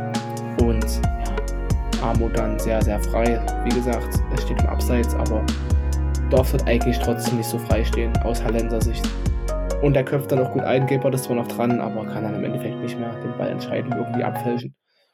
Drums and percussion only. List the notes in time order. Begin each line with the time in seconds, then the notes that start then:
0.15 snare, closed hi-hat
0.37 closed hi-hat
0.59 kick, closed hi-hat
0.81 cross-stick, closed hi-hat
1.03 kick, closed hi-hat
1.26 closed hi-hat
1.38 cross-stick
1.48 closed hi-hat
1.70 kick, closed hi-hat
1.93 snare, closed hi-hat
2.15 kick, closed hi-hat
2.37 closed hi-hat
2.59 closed hi-hat
2.81 kick, closed hi-hat
3.03 closed hi-hat
3.26 closed hi-hat
3.48 closed hi-hat
3.70 snare, closed hi-hat
3.93 closed hi-hat
4.15 kick, closed hi-hat
4.37 cross-stick, closed hi-hat
4.59 kick, closed hi-hat
4.81 closed hi-hat
5.04 closed hi-hat
5.26 closed hi-hat
5.48 snare, closed hi-hat
5.70 kick, closed hi-hat
5.93 closed hi-hat
6.15 closed hi-hat
6.37 kick, closed hi-hat
6.59 closed hi-hat
6.81 closed hi-hat
7.04 closed hi-hat
7.26 snare, closed hi-hat
7.48 closed hi-hat
7.70 kick, closed hi-hat
7.93 cross-stick, closed hi-hat
8.15 kick, closed hi-hat
8.37 closed hi-hat
8.49 cross-stick
8.59 closed hi-hat
8.81 kick, closed hi-hat
9.04 snare, closed hi-hat
9.26 kick, closed hi-hat
9.48 closed hi-hat
9.70 closed hi-hat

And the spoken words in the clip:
Und ja, Amo dann sehr, sehr frei. Wie gesagt, es steht im Abseits, aber darf dort eigentlich trotzdem nicht so frei stehen, aus Hallenser Sicht. Und der köpft dann auch gut ein, Geber das war noch dran, aber kann dann im Endeffekt nicht mehr den Ball entscheidend irgendwie abfälschen.